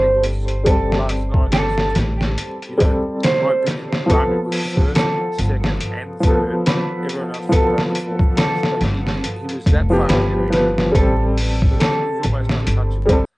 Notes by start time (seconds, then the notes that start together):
Already playing: G1 G3 C4 A4 C5
0.23 closed hi-hat
0.48 closed hi-hat
0.64 G3 C4 A4, kick, closed hi-hat
0.70 A4
0.92 snare
1.09 closed hi-hat
1.34 kick
1.52 A4, snare, closed hi-hat
1.78 snare
1.95 A1, snare, closed hi-hat
2.21 snare
2.38 closed hi-hat
2.62 closed hi-hat
2.78 G3 C4, kick, closed hi-hat
2.84 A4
3.23 C5, snare, closed hi-hat
3.67 snare, closed hi-hat
3.92 snare
4.06 F3 B3 A4, kick, closed hi-hat
4.13 A4
4.52 open hi-hat
4.77 kick
4.95 A4, snare, closed hi-hat
5.38 G1, closed hi-hat
5.64 snare
5.81 closed hi-hat
6.20 F3 B3, kick, closed hi-hat
6.27 A4
6.66 B4, snare, closed hi-hat
7.09 closed hi-hat
7.34 closed hi-hat
7.49 F3 B3 A4, kick, closed hi-hat
7.55 A4
7.78 snare
7.95 closed hi-hat
8.19 kick
8.37 A4, snare, closed hi-hat
8.63 snare
8.81 G1, snare, closed hi-hat
9.07 snare
9.24 closed hi-hat
9.49 closed hi-hat
9.66 F1, kick, closed hi-hat
9.90 F3 B3 G4
10.09 G1 B4, snare, closed hi-hat
10.50 F3 B3 B4, snare, closed hi-hat
10.78 snare
10.92 A1 G3 C4 A4, kick, closed hi-hat
10.98 A4
11.37 open hi-hat
11.62 kick
11.80 A4, snare, closed hi-hat
12.23 A1, closed hi-hat
12.49 snare
12.67 G1, closed hi-hat
13.06 G3 C4, kick, closed hi-hat
13.12 A4